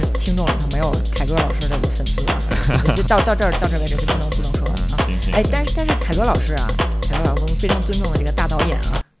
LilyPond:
<<
  \new Staff \with { instrumentName = "Sub bass" } { \clef bass \time 4/4 \key c \lydian \tempo 4 = 133 r8 e,,16 e,,16 r8 e,,16 e,,16 r8 e,,16 e,,16 r8 e,,16 e,,16 | r8 e,,16 e,,16 r8 e,,16 e,,16 r8 e,,16 e,,16 r8 e,,16 e,,16 | r8 e,,16 e,,16 r8 e,,16 e,,16 r8 e,,16 e,,16 r8 e,,16 e,,16 | r8 e,,16 e,,16 r8 e,,16 e,,16 r8 e,,16 e,,16 r8 e,,16 e,,16 |
r8 e,,16 e,,16 r8 e,,16 e,,16 r8 e,,16 e,,16 r8 e,,16 e,,16 | }
  \new DrumStaff \with { instrumentName = "Drums" } \drummode { \time 4/4 <hh bd cymr tamb>16 <hh ss tamb>16 <hho cymr tamb>16 <hh tamb>16 <hc hh bd cymr ss tamb>16 <hho tamb>16 <hho cymr tamb>16 <hh ss tamb>16 <hh bd cymr tamb>16 <hh tamb>16 <hho cymr ss tamb>16 <hh tamb>16 <hc hh bd cymr tamb>16 <hh ss>16 <hho cymr tamb>16 <hc hh tamb>16 | <hh bd cymr ss tamb>16 <hh tamb>16 <hho cymr tamb>16 <hh ss tamb>16 <hc hh bd cymr tamb>16 <hho tamb>16 <hho bd cymr ss tamb>16 <hh tamb>16 <hh bd cymr tamb>16 <hh ss tamb>16 <hho cymr tamb>16 <hh tamb>16 <hc hh bd cymr ss tamb>16 <hh tamb>16 <hho cymr tamb>16 <hc hh ss tamb>16 | <cymc hh bd cymr ss tamb>16 <hh tamb>16 <hho cymr tamb>16 <hh ss tamb>16 <hc hh bd cymr tamb>16 <hho tamb>16 <hho cymr ss tamb>16 <hh tamb>16 <hh bd cymr tamb>16 <hh ss tamb>16 <hho cymr tamb>16 <hh tamb>16 <hc hh bd cymr ss tamb>16 hh16 <hho cymr tamb>16 <hc hh ss tamb>16 | <hh bd cymr tamb>16 <hh tamb>16 <hho cymr ss tamb>16 <hh tamb>16 <hc hh bd cymr tamb>16 <hh ss tamb>16 <hho bd cymr tamb>16 <hh tamb>16 <hh bd cymr ss tamb>16 <hh tamb>16 <hho cymr tamb>16 <hh ss tamb>16 <hc hh bd cymr tamb>16 hh16 <hho cymr ss tamb>16 <hc hh tamb>16 |
<hh bd cymr tamb>16 <hh ss tamb>16 <hho cymr tamb>16 <hh tamb>16 <hc hh bd cymr ss tamb>16 <hho tamb>16 <hho cymr tamb>16 <hh ss tamb>16 <hh bd cymr tamb>16 <hh tamb>16 <hho cymr ss tamb>16 <hh tamb>16 <hc hh bd cymr tamb>16 <hh ss>16 <hho cymr tamb>16 <hc hh tamb>16 | }
>>